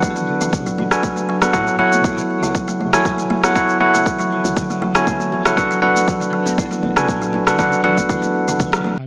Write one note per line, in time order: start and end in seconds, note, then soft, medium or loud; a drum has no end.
0.00 0.88 D4 medium
0.00 0.15 E4 medium
0.00 0.88 F#4 medium
0.00 0.88 A4 medium
0.00 0.88 B4 medium
0.00 0.88 F#5 loud
0.00 kick loud
0.00 low conga loud
0.00 cabasa medium
0.16 muted conga soft
0.16 high conga medium
0.16 cabasa soft
0.41 0.51 F#1 medium
0.41 0.53 C#3 loud
0.41 muted conga soft
0.41 low conga medium
0.41 cabasa medium
0.53 0.60 F#3 medium
0.53 kick loud
0.53 high conga medium
0.53 cabasa medium
0.66 0.76 B1 medium
0.66 0.77 F#3 medium
0.66 muted conga soft
0.66 cabasa soft
0.78 high conga loud
0.78 low conga medium
0.91 1.39 D4 medium
0.91 1.39 F#4 medium
0.91 1.39 A4 medium
0.91 1.39 B4 medium
0.91 1.39 G#5 loud
0.91 cross-stick medium
0.91 muted conga soft
0.91 cabasa medium
1.03 1.15 F#3 medium
1.03 kick loud
1.03 high conga medium
1.03 cabasa medium
1.16 1.28 F#3 medium
1.16 high conga medium
1.16 cabasa soft
1.29 1.36 F#3 medium
1.29 muted conga soft
1.42 1.52 F#1 loud
1.42 1.53 B3 medium
1.42 1.52 D4 medium
1.42 1.52 F#4 medium
1.42 1.52 A4 medium
1.42 1.52 B4 medium
1.42 1.52 F#5 medium
1.42 cross-stick medium
1.42 cabasa medium
1.53 1.65 F#1 loud
1.53 1.66 F#3 loud
1.53 1.75 E4 medium
1.53 1.75 F#4 medium
1.53 1.75 A4 medium
1.53 1.75 C#5 medium
1.53 1.75 F#5 loud
1.53 kick loud
1.53 muted conga soft
1.53 cabasa medium
1.67 1.78 F#3 medium
1.67 cabasa soft
1.79 1.90 F#1 medium
1.79 1.86 F#3 loud
1.79 2.90 E4 medium
1.79 2.90 F#4 medium
1.79 2.90 A4 medium
1.79 2.90 C#5 medium
1.79 2.90 F#5 loud
1.79 muted conga soft
1.92 2.04 B3 medium
1.92 high conga medium
1.92 cabasa medium
2.04 2.16 E4 medium
2.04 kick loud
2.04 low conga medium
2.04 cabasa medium
2.18 muted conga medium
2.18 high conga medium
2.18 cabasa soft
2.42 2.52 C#2 medium
2.42 2.54 C#3 loud
2.42 muted conga soft
2.42 cabasa medium
2.55 2.66 F#1 medium
2.55 2.62 F#3 medium
2.55 kick loud
2.55 cabasa medium
2.68 2.79 F#3 loud
2.68 muted conga medium
2.68 high conga medium
2.68 cabasa soft
2.80 3.27 F#1 loud
2.80 high conga medium
2.93 3.40 E4 medium
2.93 3.40 F#4 medium
2.93 3.40 A4 medium
2.93 3.40 C#5 medium
2.93 3.40 G#5 loud
2.93 cross-stick medium
2.93 muted conga soft
2.93 cabasa medium
3.05 3.17 F#3 loud
3.05 kick loud
3.05 high conga medium
3.05 cabasa medium
3.18 3.29 F#3 medium
3.18 cabasa soft
3.30 3.51 F#1 medium
3.30 3.37 F#3 medium
3.30 muted conga soft
3.30 high conga loud
3.44 3.55 B3 medium
3.44 3.54 E4 medium
3.44 3.54 F#4 medium
3.44 3.54 A4 medium
3.44 3.54 C#5 medium
3.44 3.54 F#5 medium
3.44 cross-stick medium
3.44 cabasa medium
3.55 3.67 F#1 loud
3.55 3.77 E4 medium
3.55 3.68 E4 medium
3.55 3.77 F#4 medium
3.55 3.77 A4 medium
3.55 3.77 C#5 medium
3.55 3.77 F#5 loud
3.55 kick loud
3.55 muted conga medium
3.55 cabasa medium
3.69 cabasa soft
3.80 3.92 F#1 medium
3.80 4.92 E4 medium
3.80 4.92 F#4 medium
3.80 4.92 A4 medium
3.80 4.92 C#5 medium
3.80 4.92 F#5 medium
3.80 muted conga soft
3.94 4.06 C#3 loud
3.94 high conga medium
3.94 cabasa medium
4.06 4.13 F#3 medium
4.06 kick loud
4.06 low conga loud
4.06 cabasa medium
4.19 4.30 F#3 loud
4.19 muted conga soft
4.19 high conga medium
4.19 cabasa soft
4.44 4.54 C#2 medium
4.44 muted conga soft
4.44 low conga medium
4.44 cabasa medium
4.56 4.68 F#3 loud
4.56 kick loud
4.56 high conga medium
4.56 cabasa medium
4.70 4.80 F#1 medium
4.70 4.81 F#3 medium
4.70 muted conga medium
4.70 cabasa soft
4.82 4.93 F#1 loud
4.82 4.89 F#3 loud
4.82 high conga medium
4.82 low conga medium
4.94 5.07 B3 medium
4.94 5.42 E4 medium
4.94 5.42 F#4 medium
4.94 5.42 A4 medium
4.94 5.42 C#5 medium
4.94 5.42 G#5 loud
4.94 cross-stick medium
4.94 muted conga soft
4.94 cabasa medium
5.07 5.19 E4 medium
5.07 kick loud
5.07 high conga medium
5.07 cabasa medium
5.20 high conga medium
5.20 cabasa soft
5.32 5.43 E1 loud
5.32 muted conga soft
5.45 5.57 C#3 loud
5.45 5.56 E4 medium
5.45 5.56 F#4 medium
5.45 5.56 A4 medium
5.45 5.55 C#5 medium
5.45 5.56 F#5 medium
5.45 cross-stick medium
5.45 cabasa medium
5.57 5.68 B1 medium
5.57 5.65 F#3 medium
5.57 5.79 D4 medium
5.57 5.79 F#4 medium
5.57 5.79 A4 medium
5.57 5.79 B4 medium
5.57 5.79 F#5 loud
5.57 kick loud
5.57 muted conga medium
5.57 cabasa medium
5.71 5.81 F#3 loud
5.71 cabasa soft
5.82 5.93 B1 medium
5.82 6.93 D4 medium
5.82 6.93 F#4 medium
5.82 6.93 A4 medium
5.82 6.93 B4 medium
5.82 6.93 F#5 loud
5.82 muted conga soft
5.95 high conga medium
5.95 cabasa medium
6.08 6.20 F#3 loud
6.08 kick loud
6.08 low conga loud
6.08 cabasa medium
6.21 6.32 F#3 medium
6.21 muted conga medium
6.21 high conga medium
6.21 cabasa soft
6.33 6.40 F#3 loud
6.46 6.56 F#1 medium
6.46 6.58 B3 medium
6.46 muted conga soft
6.46 cabasa medium
6.58 6.69 B1 medium
6.58 6.70 E4 medium
6.58 kick loud
6.58 cabasa medium
6.71 muted conga medium
6.71 high conga medium
6.71 cabasa soft
6.83 7.30 B1 loud
6.83 high conga medium
6.96 7.08 C#3 loud
6.96 7.44 D4 medium
6.96 7.44 F#4 medium
6.96 7.44 A4 medium
6.96 7.44 B4 medium
6.96 7.44 G#5 medium
6.96 cross-stick medium
6.96 muted conga soft
6.96 cabasa medium
7.07 7.16 F#3 medium
7.07 kick loud
7.07 high conga medium
7.07 cabasa medium
7.22 7.32 F#3 loud
7.22 cabasa soft
7.33 7.54 B1 medium
7.33 muted conga medium
7.33 high conga loud
7.47 7.57 D4 medium
7.47 7.57 F#4 medium
7.47 7.57 A4 medium
7.47 7.57 B4 medium
7.47 7.57 F#5 medium
7.47 cross-stick medium
7.47 cabasa medium
7.58 7.70 B1 loud
7.58 7.71 F#3 loud
7.58 7.81 D4 medium
7.58 7.81 F#4 medium
7.58 7.81 A4 medium
7.58 7.81 B4 medium
7.58 7.81 F#5 loud
7.58 kick loud
7.58 muted conga medium
7.58 cabasa medium
7.72 7.83 F#3 medium
7.72 cabasa soft
7.84 7.95 B1 medium
7.84 7.91 F#3 loud
7.84 8.95 D4 medium
7.84 8.95 F#4 medium
7.84 8.95 A4 medium
7.84 8.95 B4 medium
7.84 8.95 F#5 loud
7.84 muted conga soft
7.97 8.09 B3 medium
7.97 kick medium
7.97 high conga medium
7.97 cabasa medium
8.09 8.21 E4 medium
8.09 kick loud
8.09 low conga loud
8.09 cabasa medium
8.22 muted conga soft
8.22 high conga medium
8.22 cabasa soft
8.47 8.74 F#1 medium
8.47 8.59 C#3 loud
8.47 muted conga soft
8.47 low conga medium
8.47 cabasa medium
8.59 8.67 F#3 medium
8.59 kick loud
8.59 high conga medium
8.59 cabasa medium
8.72 8.86 A1 loud
8.72 8.84 F#3 loud
8.72 cross-stick medium
8.72 muted conga medium
8.72 cabasa soft
8.84 8.98 F#1 medium
8.84 high conga medium
8.84 low conga loud